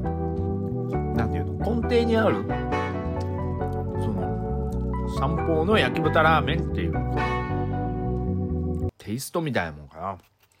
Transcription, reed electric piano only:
<<
  \new Staff \with { instrumentName = "Reed electric piano" } { \time 4/4 \key e \dorian \tempo 4 = 135 << { r1 | r2. <cis'' a''>8 <d'' b''>8~ | <d'' b''>8 r2 r8 b''8 <e'' cis'''>8~ | <e'' cis'''>8 r2. r8 |
r1 | } \\ { <e' g' b' g''>4~ <e' g' b' g''>16 r8. <d' fis' a' fis''>8 <d' fis' a' fis''>8 r8 <d' fis' a' fis''>16 r16 | <e' g' b' fis'' g''>4~ <e' g' b' fis'' g''>16 r16 <d' fis' b' fis''>8. r16 <d' fis' b' e''>8 r4 | <cis' fis' a' fis''>8 r16 <cis' fis' a' a''>16 r16 <cis' fis' a' e'' fis''>4~ <cis' fis' a' e'' fis''>16 r4. | <e' g' b' g''>8 r16 <e' g' b' g''>16 r16 <e' g' b' g''>4~ <e' g' b' g''>16 r4 <d' fis' b' fis''>8~ |
<d' fis' b' fis''>8 r16 <d' fis' b' fis''>16 r16 <d' fis' b' fis''>4~ <d' fis' b' fis''>16 r4. | } >> }
  \new Staff \with { instrumentName = "Reed electric piano" } { \clef bass \time 4/4 \key e \dorian e4. r8 d4. r8 | e4. b,4. r4 | r1 | e4. r2 b,8~ |
b,4 r2. | }
>>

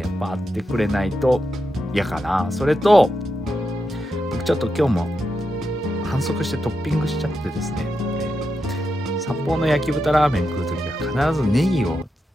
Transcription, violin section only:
\new Staff \with { instrumentName = "Violin section" } { \time 4/4 \key bes \minor \tempo 4 = 140 r1 | r1 | aes'4 bes'8 c''8 aes'8 bes'8 aes'4 | bes'1 |
bes'4 aes'4 des''2 | bes'2 c''4 d''4 | c''4 ees''8 c''8 bes'8 aes'4. | }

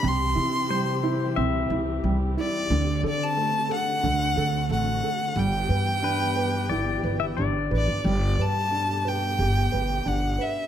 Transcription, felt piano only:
\new Staff \with { instrumentName = "Felt piano" } { \time 4/4 \key g \major \tempo 4 = 90 c8 e'8 g8 e'8 c'8 e'8 g8 e'8 | d8 a'8 a8 a'8 d8 a'8 a8 a'8 | g8 b'8 d'8 b'8 e'8 b'8 d'8 b'8 | g8 b'8 d'8 b'8 g'8 b'8 d'8 b'8 | }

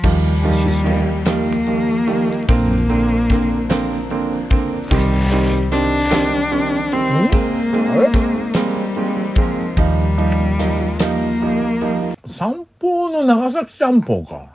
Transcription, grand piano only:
\new Staff \with { instrumentName = "Grand piano" } { \clef bass \time 6/8 \key ees \major \tempo 4. = 49 <ees f g>8 <ees f g>8 <ees f g>8 <ees f g>8 <ees f g>8 <ees f g>8 | <d bes c'>8 <d bes c'>8 <d bes c'>8 <d bes c'>8 <d bes c'>8 <d bes c'>8 | <ees g c'>8 <ees g c'>8 <ees g c'>8 <ees g c'>8 <ees g c'>8 <ees g c'>8 | <aes bes c'>8 <aes bes c'>8 <aes bes c'>8 <aes bes c'>8 <aes bes c'>8 <aes bes c'>8 |
<f g ees'>8 <f g ees'>8 <f g ees'>8 <f g ees'>8 <f g ees'>8 <f g ees'>8 | }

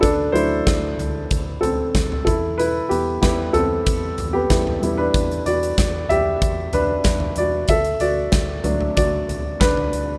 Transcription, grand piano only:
<<
  \new Staff \with { instrumentName = "Grand piano" } { \time 4/4 \key e \minor \tempo 4 = 94 <d' a'>8 <e' c''>2 <c' a'>4 <e' a'>8 | <e' b'>8 <b g'>8 g'8 <c' a'>4~ <c' a'>16 <b g'>4 <d' b'>16~ | <d' b'>8 <fis' d''>4 <g' e''>4 <d' b'>4 <fis' d''>8 | <a' e''>8 <fis' d''>4. <fis' d''>4 <d' b'>4 | }
  \new Staff \with { instrumentName = "Grand piano" } { \time 4/4 \key e \minor r8 <fis a d'>8 r2. | r4 <g b e'>2 <g b e'>8 <g b e'>8~ | <g b e'>4 r2. | r4. <fis a d'>2~ <fis a d'>8 | }
>>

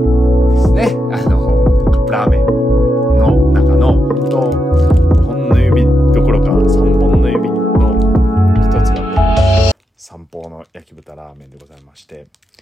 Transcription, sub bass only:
\new Staff \with { instrumentName = "Sub bass" } { \clef bass \time 4/4 \key b \mixolydian \tempo 4 = 74 b,,4 r8 a,,16 a,,16 fis,,8 r16 gis,,16 a,,16 a,,16 r16 c,16 | cis,4 r8 dis,16 dis,16 e,8 r16 fis,16 cis,8 eis,,8 | fis,,4 r8 fis,,16 fis,,16 r16 fis,16 fis,,16 gis,,16 fis,,16 fis,,16 fis,8 | }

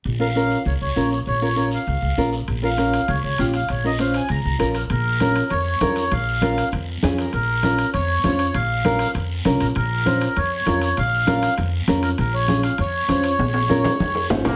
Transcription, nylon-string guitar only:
\new Staff \with { instrumentName = "Nylon-string guitar" } { \time 4/4 \key bes \minor \tempo 4 = 198 r8 <des' f' bes'>8 <des' f' bes'>8 r4. <des' f' bes'>8 r8 | r8 <des' f' bes'>8 <des' f' bes'>8 r4. <des' f' bes'>8 r8 | r8 <des' f' bes'>8 <des' f' bes'>8 r4. <des' f' g'>8 r8 | r8 <des' f' bes'>8 <des' f' c''>8 r4. <des' f' bes'>8 r8 |
r4 <des' f' bes'>8 r4. <des' f' bes'>8 r8 | r4 <des' f' bes'>8 r4. <des' f' aes'>8 r8 | r4 <des' f' bes'>8 r4. <des' f' c''>8 r8 | r4 <des' f' bes'>8 r4. <des' f' bes'>8 r8 |
r4 <des' f' c''>8 r4. <des' f' bes'>8 r8 | r4 <des' f' bes'>8 r4. <des' f' bes'>8 r8 | r4 <des' f' aes'>8 r4. <des' f' c''>8 r8 | r4 <des' f' bes'>8 r4 bes'8 <des' f' c'' des''>8 f''8 | }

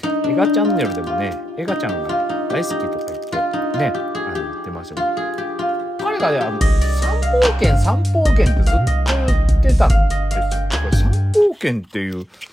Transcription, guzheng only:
\new Staff \with { instrumentName = "Guzheng" } { \time 4/4 \key c \minor \tempo 4 = 146 ees'8 d'8 ees'8 f'8 g'8 f'4. | ees'8 g'8 f'8 ees'8 g'8 ees'4. | f'8 ees'8 f'8 g'8 aes'8 g'4. | f'8 aes'8 g'8 f'8 r8 g'8 aes'8 g'8 |
ees''8 d''8 ees''8 f''8 g''8 f''4. | ees''8 g''8 f''8 ees''8 g''8 ees''4. | f''8 ees''8 f''8 g''8 aes''8 g''4. | }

